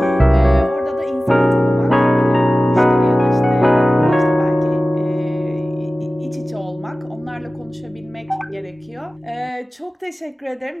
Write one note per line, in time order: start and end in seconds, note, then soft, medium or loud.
0.00 0.64 F#3 medium
0.00 0.64 C#4 medium
0.00 0.64 E4 medium
0.00 0.45 G4 medium
0.00 0.64 B4 medium
0.00 0.03 C#5 medium
0.00 0.19 C#5 soft
0.00 0.19 G5 medium
0.20 0.57 C2 medium
0.20 0.43 A#4 medium
0.20 0.43 E5 medium
0.45 0.85 G4 soft
0.45 0.85 C#5 medium
1.27 1.82 B2 medium
1.27 1.82 F#3 medium
1.27 1.83 C#4 medium
1.27 1.83 D#4 medium
1.27 1.83 G#4 medium
1.27 1.84 A#4 medium
1.90 2.65 B2 medium
1.90 2.66 F#3 medium
1.90 2.66 C#4 medium
1.90 2.66 D#4 medium
1.90 2.67 G#4 medium
1.90 2.67 C#5 medium
1.90 2.31 B5 medium
2.34 2.74 A#5 medium
2.75 3.51 B2 medium
2.75 3.51 F#3 medium
2.75 3.52 C#4 medium
2.75 3.52 D#4 medium
2.75 3.52 G#4 medium
2.75 3.53 B4 medium
2.75 3.17 F#5 medium
3.20 3.42 G#5 medium
3.44 3.61 F#5 medium
3.61 3.99 B2 medium
3.61 4.00 F#3 medium
3.61 4.00 C#4 medium
3.61 4.00 D#4 medium
3.61 4.00 G#4 medium
3.61 4.01 B4 medium
3.61 4.02 D#5 medium
3.99 7.19 D#3 medium
3.99 7.23 D#4 medium
4.06 7.26 F4 medium
4.06 7.29 F#4 medium
4.12 7.33 C#5 medium